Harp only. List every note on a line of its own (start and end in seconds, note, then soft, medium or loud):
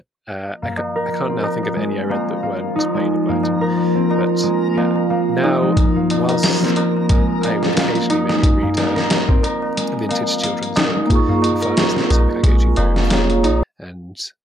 0.62 2.09 A#3 medium
0.96 1.43 A#4 medium
1.29 3.95 C4 medium
1.43 3.55 A#4 medium
1.76 2.93 G#3 medium
2.09 2.42 A#3 medium
2.43 3.28 A#3 medium
2.76 5.43 D#4 medium
2.94 4.42 G#3 medium
3.29 4.76 A#3 medium
3.61 4.09 A#4 medium
3.95 6.62 C4 medium
4.10 6.22 A#4 medium
4.43 5.61 G#3 medium
4.77 5.10 A#3 medium
5.10 5.96 A#3 medium
5.44 8.10 D#4 medium
5.62 5.82 G#3 medium
5.96 7.43 A#3 medium
6.29 6.76 A#4 medium
6.63 9.29 C4 medium
6.77 8.89 A#4 medium
7.10 8.28 G#3 medium
7.44 7.77 A#3 medium
7.77 8.62 A#3 medium
8.10 10.76 D#4 medium
8.29 9.76 G#3 medium
8.62 10.10 A#3 medium
8.96 9.43 A#4 medium
9.29 11.95 C4 medium
9.44 11.56 A#4 medium
9.77 10.95 G#3 medium
10.10 10.43 A#3 medium
10.43 11.29 A#3 medium
10.77 13.43 D#4 medium
10.96 11.15 G#3 medium
11.29 12.76 A#3 medium
11.62 12.09 A#4 medium
11.95 13.63 C4 medium
12.09 13.63 A#4 medium
12.43 13.61 G#3 medium
12.77 13.10 A#3 medium
13.10 13.63 A#3 medium
13.43 13.63 D#4 medium